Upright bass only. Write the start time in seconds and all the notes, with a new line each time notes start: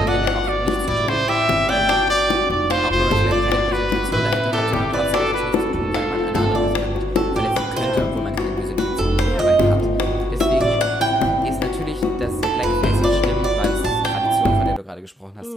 Already playing: G1
0.87 A1
1.49 G1
2.50 F1
2.90 F1
3.10 G1
4.12 A1
4.72 G1
5.74 F1
6.34 G1
7.36 A1
7.97 G1
8.98 F1
9.39 F1
9.59 G1
10.60 A1
11.21 G1
12.22 F1
12.63 F1
12.83 G1
13.84 A1
14.45 G1